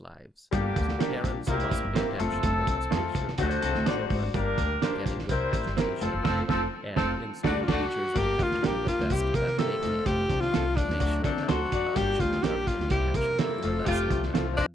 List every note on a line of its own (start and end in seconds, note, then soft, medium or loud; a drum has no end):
0.51 0.70 G1 loud
0.51 1.23 D3 medium
0.51 0.87 G3 medium
0.51 0.87 A#3 medium
0.51 1.23 A#3 medium
0.51 0.88 D4 medium
0.51 1.23 G4 medium
0.51 0.88 G4 medium
0.51 kick loud
0.51 closed hi-hat medium
0.76 0.94 D2 medium
0.76 kick medium
0.76 closed hi-hat medium
0.89 snare soft
0.99 1.35 G3 medium
0.99 1.35 A#3 medium
0.99 1.10 D4 medium
0.99 1.36 D4 medium
0.99 1.11 G4 medium
0.99 1.36 G4 medium
0.99 1.11 A#4 medium
0.99 snare loud
0.99 closed hi-hat medium
1.12 muted upright bass stroke soft
1.24 1.41 A#1 medium
1.24 kick medium
1.24 closed hi-hat medium
1.46 1.65 C2 medium
1.46 1.94 G3 medium
1.46 1.82 A#3 medium
1.46 1.83 C4 medium
1.46 1.83 E4 medium
1.46 1.95 E4 medium
1.46 1.54 F4 medium
1.46 1.95 A#4 medium
1.46 kick medium
1.46 closed hi-hat medium
1.54 1.86 G4 medium
1.60 closed hi-hat soft
1.71 1.80 A1 medium
1.71 kick medium
1.71 closed hi-hat medium
1.85 2.02 G1 medium
1.95 2.19 A#3 medium
1.95 2.17 C4 medium
1.95 2.05 C4 medium
1.95 2.20 E4 medium
1.95 2.06 E4 medium
1.95 2.20 G4 medium
1.95 2.06 A#4 medium
1.95 snare loud
1.95 closed hi-hat medium
2.18 2.29 F1 medium
2.18 3.13 F3 medium
2.18 2.76 A3 medium
2.18 2.76 C4 medium
2.18 3.13 C4 medium
2.18 2.77 F4 medium
2.18 3.13 A4 medium
2.18 2.77 A4 medium
2.18 closed hi-hat medium
2.32 2.41 F#1 medium
2.43 2.61 F1 loud
2.43 kick loud
2.43 closed hi-hat medium
2.67 2.85 C2 medium
2.67 kick medium
2.67 closed hi-hat medium
2.90 3.09 F2 medium
2.90 3.26 A3 medium
2.90 3.26 C4 medium
2.90 3.01 C4 medium
2.90 3.26 F4 medium
2.90 3.01 F4 medium
2.90 2.97 G#4 medium
2.90 3.02 A4 medium
2.90 snare loud
2.90 closed hi-hat medium
2.97 3.29 A4 medium
3.15 3.32 C2 medium
3.15 kick medium
3.15 closed hi-hat medium
3.28 snare soft
3.38 3.56 D2 loud
3.38 3.74 A3 medium
3.38 3.62 A3 medium
3.38 4.09 A3 medium
3.38 3.74 D4 medium
3.38 3.61 F#4 medium
3.38 3.74 F#4 medium
3.38 4.09 F#4 medium
3.38 3.45 G4 medium
3.38 4.09 C5 medium
3.38 kick medium
3.38 closed hi-hat medium
3.46 3.77 A4 medium
3.51 closed hi-hat soft
3.62 3.72 C2 medium
3.62 3.86 C4 medium
3.62 3.85 A4 medium
3.62 closed hi-hat medium
3.75 3.83 D2 medium
3.75 snare soft
3.86 4.04 A1 medium
3.86 4.21 A3 medium
3.86 3.96 D4 medium
3.86 4.21 D4 medium
3.86 3.92 D#4 medium
3.86 3.97 F#4 medium
3.86 4.32 F#4 medium
3.86 3.97 A4 medium
3.86 4.22 C5 medium
3.86 4.32 D5 medium
3.86 snare loud
3.86 closed hi-hat medium
3.93 4.25 F#4 medium
4.10 4.28 G#1 medium
4.10 kick medium
4.10 open hi-hat soft
4.34 4.52 G1 loud
4.34 5.04 G3 medium
4.34 4.69 A#3 medium
4.34 4.69 D4 medium
4.34 5.04 D4 medium
4.34 4.70 G4 medium
4.34 5.05 A#4 medium
4.34 4.70 A#4 medium
4.34 kick loud
4.34 closed hi-hat medium
4.58 4.75 D2 medium
4.58 kick medium
4.58 closed hi-hat medium
4.82 5.17 A#3 medium
4.82 4.92 D4 medium
4.82 5.17 D4 medium
4.82 4.92 G4 medium
4.82 5.17 G4 medium
4.82 4.92 A#4 medium
4.82 5.18 C5 medium
4.82 snare medium
4.82 closed hi-hat medium
4.95 muted upright bass stroke soft
5.06 5.23 A#1 medium
5.06 kick medium
5.06 closed hi-hat medium
5.19 snare soft
5.29 5.46 C2 medium
5.29 5.76 G3 medium
5.29 5.64 C4 medium
5.29 5.76 E4 medium
5.29 5.65 E4 medium
5.29 5.65 G4 medium
5.29 5.65 A#4 medium
5.29 5.76 C5 medium
5.29 kick medium
5.29 closed hi-hat medium
5.53 5.62 A1 medium
5.53 kick medium
5.53 closed hi-hat medium
5.66 5.83 G1 medium
5.66 snare soft
5.77 5.87 C4 medium
5.77 6.00 C4 medium
5.77 5.87 E4 medium
5.77 6.01 E4 medium
5.77 6.02 G4 medium
5.77 5.87 A#4 medium
5.77 6.02 A#4 medium
5.77 snare loud
5.77 closed hi-hat medium
6.01 6.10 F1 medium
6.01 6.24 F3 medium
6.01 6.22 C4 medium
6.01 6.23 C4 medium
6.01 6.23 F4 medium
6.01 6.24 A4 medium
6.01 6.24 C5 medium
6.01 closed hi-hat medium
6.14 6.22 F#1 medium
6.24 6.41 F1 medium
6.24 6.37 F3 medium
6.24 6.40 C4 medium
6.24 6.37 C4 medium
6.24 6.41 C4 medium
6.24 6.41 F4 medium
6.24 6.37 A4 medium
6.24 6.41 A4 medium
6.24 6.42 A4 medium
6.24 6.41 C5 medium
6.24 kick medium
6.24 snare medium
6.24 crash medium
6.48 6.65 F1 medium
6.48 6.61 F3 medium
6.48 6.65 C4 medium
6.48 6.61 C4 medium
6.48 6.65 F4 medium
6.48 6.61 A4 medium
6.48 6.65 A4 medium
6.48 kick medium
6.48 snare medium
6.95 7.13 F1 medium
6.95 7.08 F3 medium
6.95 7.08 C4 loud
6.95 7.12 C4 medium
6.95 7.12 F4 medium
6.95 7.13 F4 medium
6.95 7.08 A4 medium
6.95 7.13 A4 medium
6.95 kick medium
6.95 snare loud
7.43 7.60 D2 medium
7.43 7.56 D3 medium
7.43 7.56 A3 medium
7.43 7.60 D4 medium
7.43 7.61 D4 medium
7.43 7.56 F#4 medium
7.43 7.60 F#4 loud
7.43 7.61 F#4 medium
7.43 7.60 A4 medium
7.43 7.61 A4 medium
7.43 7.60 D5 medium
7.43 7.61 D5 medium
7.43 kick loud
7.43 snare loud
7.50 7.63 F#4 medium
7.63 7.72 F4 medium
7.67 7.84 D2 medium
7.67 7.80 D3 medium
7.67 7.80 A3 medium
7.67 7.84 D4 medium
7.67 7.84 F#4 medium
7.67 7.80 F#4 medium
7.67 7.84 F#4 medium
7.67 8.20 F#4 medium
7.67 7.84 A4 medium
7.67 7.85 A4 medium
7.67 7.84 D5 medium
7.67 7.85 D5 medium
7.67 kick loud
7.67 snare loud
7.67 crash medium
7.73 7.87 F#4 medium
8.14 8.33 G1 medium
8.14 8.32 A#3 medium
8.14 8.32 D4 medium
8.14 8.33 G4 medium
8.14 8.33 A#4 loud
8.14 kick loud
8.14 closed hi-hat medium
8.18 8.44 G4 loud
8.38 8.57 D2 medium
8.38 8.56 A#3 medium
8.38 8.56 D4 soft
8.38 8.56 G4 soft
8.38 8.57 A#4 medium
8.38 kick medium
8.38 closed hi-hat medium
8.43 8.67 F4 medium
8.52 snare soft
8.62 8.89 A#1 medium
8.62 8.97 A#3 medium
8.62 8.97 D4 medium
8.62 8.73 D4 medium
8.62 8.98 G4 medium
8.62 8.73 G4 medium
8.62 8.69 A4 medium
8.62 8.73 A#4 medium
8.62 snare medium
8.62 closed hi-hat medium
8.66 8.88 G4 medium
8.66 9.01 A#4 medium
8.87 9.14 F4 medium
8.87 kick medium
8.87 closed hi-hat medium
8.99 9.08 D2 medium
8.99 snare soft
9.10 9.28 C2 loud
9.10 9.45 A#3 medium
9.10 9.46 C4 medium
9.10 9.46 E4 medium
9.10 9.46 G4 medium
9.10 9.37 G4 medium
9.10 kick medium
9.10 closed hi-hat medium
9.34 9.69 C3 medium
9.34 9.58 A#4 medium
9.34 kick medium
9.34 closed hi-hat medium
9.47 snare soft
9.58 9.82 A#3 medium
9.58 9.68 C4 medium
9.58 9.82 C4 medium
9.58 9.68 E4 medium
9.58 9.83 E4 medium
9.58 9.83 G4 medium
9.58 10.08 A4 medium
9.58 9.69 A#4 medium
9.58 snare loud
9.58 closed hi-hat medium
9.82 10.00 F1 medium
9.82 10.20 F3 medium
9.82 10.20 A3 medium
9.82 10.21 C4 medium
9.82 9.88 D#4 medium
9.82 closed hi-hat medium
9.89 10.24 F4 medium
10.06 10.23 F1 medium
10.06 10.42 G4 loud
10.06 kick loud
10.06 closed hi-hat medium
10.28 10.47 C2 medium
10.28 10.47 F3 medium
10.28 10.47 A3 soft
10.28 10.47 C4 medium
10.28 10.48 D4 medium
10.28 kick medium
10.28 closed hi-hat medium
10.40 10.78 F4 medium
10.40 snare soft
10.51 10.80 C2 medium
10.51 10.87 F3 medium
10.51 10.88 A3 medium
10.51 10.88 C4 medium
10.51 10.64 C4 medium
10.51 10.88 F4 medium
10.51 10.64 F4 medium
10.51 snare loud
10.51 closed hi-hat medium
10.55 10.64 A4 medium
10.76 11.24 D4 medium
10.76 kick medium
10.76 closed hi-hat medium
10.89 10.98 D#2 medium
10.89 snare soft
10.99 11.18 D2 loud
10.99 11.35 F#3 medium
10.99 11.36 A3 medium
10.99 11.36 D4 medium
10.99 11.37 F#4 medium
10.99 kick medium
10.99 closed hi-hat medium
11.24 11.42 D3 medium
11.24 11.48 C4 medium
11.24 11.50 D4 medium
11.24 11.48 A4 medium
11.24 kick medium
11.24 closed hi-hat medium
11.37 snare soft
11.47 11.66 D2 medium
11.47 11.83 F#3 medium
11.47 11.83 A3 medium
11.47 11.84 D4 medium
11.47 11.59 D4 medium
11.47 11.98 F#4 medium
11.47 11.59 F#4 medium
11.47 11.84 A4 medium
11.47 11.59 A4 medium
11.47 11.72 C5 medium
11.47 snare loud
11.47 closed hi-hat medium
11.72 11.90 F#2 medium
11.72 12.18 F#4 medium
11.72 12.18 D5 medium
11.72 kick medium
11.72 closed hi-hat medium
11.95 12.14 G1 loud
11.95 12.13 G3 medium
11.95 12.13 A#3 medium
11.95 12.14 D4 medium
11.95 12.22 G4 medium
11.95 12.14 G4 loud
11.95 kick loud
11.95 closed hi-hat medium
12.18 12.37 D2 medium
12.18 12.37 G3 medium
12.18 12.37 A#3 medium
12.18 12.37 D4 medium
12.18 12.44 F4 medium
12.18 12.38 G4 medium
12.18 kick medium
12.18 closed hi-hat medium
12.32 snare soft
12.43 12.69 A#1 medium
12.43 12.78 G3 medium
12.43 12.79 A#3 medium
12.43 12.53 D4 medium
12.43 12.79 D4 medium
12.43 12.50 F4 medium
12.43 12.69 G4 medium
12.43 12.54 G4 medium
12.43 12.54 A#4 medium
12.43 snare loud
12.43 closed hi-hat medium
12.50 12.82 G4 medium
12.67 12.90 F4 medium
12.67 kick medium
12.67 closed hi-hat medium
12.79 12.88 D2 medium
12.79 snare soft
12.90 13.08 C2 loud
12.90 13.26 G3 medium
12.90 13.27 A#3 medium
12.90 13.27 C4 medium
12.90 13.27 E4 medium
12.90 13.17 G4 medium
12.90 kick medium
12.90 closed hi-hat medium
13.14 13.49 C3 medium
13.14 13.41 A#4 medium
13.14 kick loud
13.14 closed hi-hat medium
13.38 13.63 G3 medium
13.38 13.63 A#3 medium
13.38 13.49 C4 medium
13.38 13.63 C4 medium
13.38 13.49 E4 medium
13.38 13.64 E4 medium
13.38 13.87 A4 medium
13.38 13.50 A#4 medium
13.38 snare loud
13.38 closed hi-hat medium
13.63 13.81 F1 medium
13.63 14.01 F3 medium
13.63 14.02 A3 medium
13.63 14.02 C4 medium
13.63 14.02 F4 medium
13.63 closed hi-hat medium
13.86 14.04 F1 loud
13.86 14.21 C3 medium
13.86 14.21 A3 medium
13.86 14.21 F4 loud
13.86 14.22 G4 medium
13.86 kick loud
13.86 closed hi-hat medium
14.10 14.28 C2 medium
14.10 14.28 F3 medium
14.10 14.28 A3 medium
14.10 14.29 C4 soft
14.10 14.29 F4 medium
14.10 kick medium
14.10 closed hi-hat medium
14.23 snare soft
14.34 14.61 C2 medium
14.34 14.66 F3 medium
14.34 14.66 A3 medium
14.34 14.44 C4 medium
14.34 14.66 C4 medium
14.34 14.45 F4 medium
14.34 14.66 F4 medium
14.34 14.45 A4 medium
14.34 snare loud
14.34 closed hi-hat medium
14.57 14.66 D4 loud
14.57 14.66 D#4 medium
14.57 14.66 C5 medium
14.57 kick medium
14.57 closed hi-hat medium